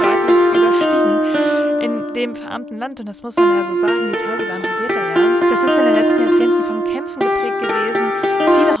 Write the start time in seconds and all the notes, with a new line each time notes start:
Already playing: F4 A4
0.04 G4
0.28 F4
0.54 F4
0.81 D#4
1.34 D4
3.37 F4
3.88 A#4
4.13 A4
4.39 A4
4.64 A4
4.89 G4
5.16 F4
5.41 F4
5.67 D#4
5.94 F4
6.01 F4
6.10 F4
6.18 F4
6.27 F4
6.32 F4
6.40 F4
7.21 G4
7.63 A#4
7.69 A4
7.95 G4
8.23 G4
8.40 D#4
8.47 F4